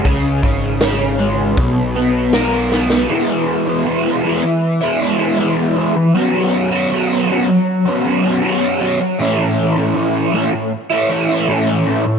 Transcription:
<<
  \new Staff \with { instrumentName = "Overdriven electric guitar" } { \time 4/4 \key cis \mixolydian \tempo 4 = 79 cis8 cis8 cis'8 gis8 b,8 b8 ais'8 b8 | \key e \lydian <e gis b e'>8. <gis b e'>16 <e gis b e'>8 <e gis b e'>8. <gis b e'>16 <e gis b e'>16 <gis b e'>16 <e gis b e'>8 <e gis b e'>8 | <fis b cis' fis'>8. <b cis' fis'>16 <fis b cis' fis'>8 <fis b cis' fis'>8. <b cis' fis'>16 <fis b cis' fis'>16 <b cis' fis'>16 <fis b cis' fis'>8 <fis b cis' fis'>8 | <a, e a cis' e'>8. <a cis' e'>16 <a, e a cis' e'>8 <e a cis' e'>8. <a cis' e'>16 <e a cis' e'>16 <a cis' e'>16 <a, e a cis' e'>8 <e a cis' e'>8 | }
  \new Staff \with { instrumentName = "Picked electric bass" } { \clef bass \time 4/4 \key cis \mixolydian cis,8 gis,,4. b,,2 | \key e \lydian r1 | r1 | r1 | }
  \new DrumStaff \with { instrumentName = "Drums" } \drummode { \time 4/4 <hho bd>8 bd8 <hho sn>4 <hho bd>4 <hho sn>8 sn16 sn16 | r4 r4 r4 r4 | r4 r4 r4 r4 | r4 r4 r4 r4 | }
>>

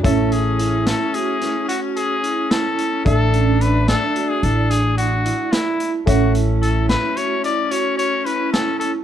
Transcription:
<<
  \new Staff \with { instrumentName = "Grand piano" } { \time 11/8 \key a \major \tempo 4 = 110 <a e' cis'' e''>1~ <a e' cis'' e''>4. | <a a' d'' e''>1~ <a a' d'' e''>4. | <a a' cis'' e''>1~ <a a' cis'' e''>4. | }
  \new Staff \with { instrumentName = "Trumpet" } { \time 11/8 \key a \major a'8 gis'4 a'8 gis'4 fis'8 gis'4 a'4 | a'4 b'8 a'8. gis'16 a'8 gis'8 fis'4 e'8. r16 | fis'8 r8 a'8 b'8 cis''8 d''8 cis''8 cis''8 b'8 a'8 a'8 | }
  \new Staff \with { instrumentName = "Vibraphone" } { \time 11/8 \key a \major cis'8 e'8 e'4 fis'8 e'8 fis'4 e'8 e'4 | d'8 cis'8 d'4 fis'8 e'8 d'4 e'8 e'4 | cis'8 e'8 e'4 fis'8 e'8 fis'4 e'8 r4 | }
  \new Staff \with { instrumentName = "Alto saxophone" } { \time 11/8 \key a \major cis'1~ cis'4. | d'1~ d'4 r8 | cis'1~ cis'4. | }
  \new Staff \with { instrumentName = "Upright bass" } { \clef bass \time 11/8 \key a \major a,,2 r2. r8 | a,,2 r8 a,,2 r4 | a,,2 r2. r8 | }
  \new DrumStaff \with { instrumentName = "Drums" } \drummode { \time 11/8 <hh bd>8 hh8 hh8 <hh sn>8 hh8 <hh sn>8 hh8 hh8 hh8 <hh sn>8 hh8 | <hh bd>8 hh8 hh8 <hh sn>8 hh8 hh8 hh8 hh8 hh8 <hh sn>8 hh8 | <hh bd>8 hh8 hh8 <hh sn>8 hh8 hh8 hh8 hh8 hh8 <hh sn>8 hh8 | }
>>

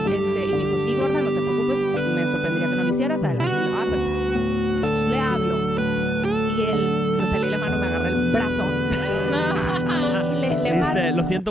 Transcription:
<<
  \new Staff \with { instrumentName = "Lead electric guitar" } { \time 4/4 \key d \major \tempo 4 = 63 g'4 g'4 b'4 r8 fis'8~ | fis'4 a'4 b'8 a'4 a'16 b'16~ | b'2.~ b'8 r8 | }
  \new Staff \with { instrumentName = "Ambient pad" } { \time 4/4 \key d \major << { <g b b'>1 | <fis a a'>1 | <e b g'>1 | } \\ { d'2 cis'2 | d'1~ | d'1 | } >> }
  \new Staff \with { instrumentName = "Grand piano" } { \time 4/4 \key d \major r1 | r1 | r2 r8 d''8 e''16 fis''8. | }
  \new Staff \with { instrumentName = "Grand piano" } { \clef bass \time 4/4 \key d \major g,8 d8 g8 b8 d4 g4 | d,8 a,8 d8 fis8 a,4 d4 | e,8 b,8 d8 g8 b,4 d4 | }
>>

